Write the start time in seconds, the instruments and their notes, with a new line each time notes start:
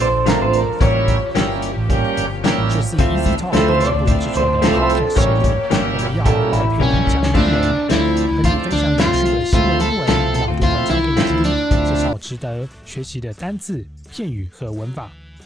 Already playing: horn section F3 D4 A4
0.00 fingered electric bass A#1, clean electric guitar C5
0.26 clean electric guitar F3 A3 D4 F4 A#4, tonewheel organ F3 A3 C4 D4, snare, closed hi-hat
0.41 fingered electric bass A1, clean electric guitar C5
0.54 clean electric guitar A#4, closed hi-hat
0.68 muted fingered electric bass stroke
0.80 fingered electric bass A1, clean electric guitar E3 A#3 C#4 G4 C#5, tonewheel organ G3 A#3 C#4 E4, horn section C#4 G4, kick, closed hi-hat
1.08 kick, closed hi-hat
1.35 fingered electric bass G1, clean electric guitar E3 A#3 C#4 G4, tonewheel organ G3 A#3 C#4 E4, snare, closed hi-hat
1.62 closed hi-hat
1.77 fingered electric bass A1
1.89 tonewheel organ G3 A#3 C#4 G4, kick, closed hi-hat
2.17 fingered electric bass G1, closed hi-hat
2.44 clean electric guitar E3 A#3 C#4 G4, tonewheel organ G3 A#3 C#4 E4, snare, closed hi-hat
2.58 fingered electric bass A1
2.71 closed hi-hat
2.98 fingered electric bass D2, tonewheel organ F3 A3 C4 E4, horn section F3 C4 D4, clean electric guitar A3 C4 F4, kick, closed hi-hat
3.26 kick, closed hi-hat
3.40 muted fingered electric bass stroke
3.52 fingered electric bass D2, tonewheel organ F3 A3 C4 E4, clean electric guitar A3 C4 F4 A4, snare, closed hi-hat
3.69 clean electric guitar C5
3.81 clean electric guitar D5, closed hi-hat
3.95 fingered electric bass D2
4.06 tonewheel organ F3 A3 C4 E4, kick, closed hi-hat
4.35 fingered electric bass D2, clean electric guitar C5, closed hi-hat
4.61 tonewheel organ F3 A3 C4 E4, clean electric guitar A3 C4 F4 A4, snare, closed hi-hat
4.77 fingered electric bass C2, clean electric guitar C5
4.90 clean electric guitar A4, closed hi-hat
5.04 muted fingered electric bass stroke
5.15 fingered electric bass A1, clean electric guitar E3 A#3 C#4 G4 C#5, tonewheel organ G3 A#3 C#4 E4, horn section A#3 C#4 G4, kick, closed hi-hat
5.44 kick, closed hi-hat
5.58 muted fingered electric bass stroke
5.69 fingered electric bass G1, clean electric guitar E3 A#3 C#4 G4, tonewheel organ G3 A#3 C#4 E4, snare, closed hi-hat
5.99 closed hi-hat
6.12 fingered electric bass A1
6.24 tonewheel organ G3 A#3 C#4 E4, clean electric guitar A4, kick, closed hi-hat
6.53 fingered electric bass A1, clean electric guitar E4, closed hi-hat
6.79 fingered electric bass A#1, clean electric guitar E3 A#3 C#4 G4, tonewheel organ G3 A#3 C#4 E4, overdriven electric guitar C#4, kick
6.94 kick
7.07 fingered electric bass C#2, kick
7.23 snare
7.34 fingered electric bass D2, tonewheel organ F3 A3 C4 E4, clean electric guitar A3 C4 F4, overdriven electric guitar D4, kick, crash
7.63 closed hi-hat
7.89 fingered electric bass D2, tonewheel organ F3 A3 C4 D4, clean electric guitar A3 C4 F4, overdriven electric guitar E4, snare, closed hi-hat
8.17 closed hi-hat
8.31 fingered electric bass D2
8.44 tonewheel organ F3 A3 C4 D4, overdriven electric guitar F4, kick, closed hi-hat
8.71 fingered electric bass D2, overdriven electric guitar D4, closed hi-hat
8.98 tonewheel organ F3 A3 C4 F4, clean electric guitar A3 C4 F4, overdriven electric guitar F4, snare, closed hi-hat
9.13 fingered electric bass C2
9.26 closed hi-hat
9.40 muted fingered electric bass stroke
9.52 fingered electric bass D2, tonewheel organ F3 A3 C4 E4, overdriven electric guitar F4, kick, closed hi-hat
9.80 overdriven electric guitar A4, closed hi-hat
9.95 muted fingered electric bass stroke
10.06 fingered electric bass C2, tonewheel organ F3 A3 C4 E4, clean electric guitar A3 C4 F4, overdriven electric guitar A4, snare, closed hi-hat
10.34 overdriven electric guitar A4, closed hi-hat
10.48 fingered electric bass D2, clean electric guitar C4 F4
10.61 tonewheel organ F3 A3 C4 E4, overdriven electric guitar F4, kick, closed hi-hat
10.89 fingered electric bass C2, overdriven electric guitar E4, closed hi-hat
11.16 tonewheel organ F3 A3 C4 E4, clean electric guitar A3 C4 F4, snare, closed hi-hat
11.30 fingered electric bass D2
11.44 overdriven electric guitar D4, closed hi-hat
11.71 fingered electric bass D2, tonewheel organ F3 A3 C4 E4, kick, closed hi-hat
11.98 closed hi-hat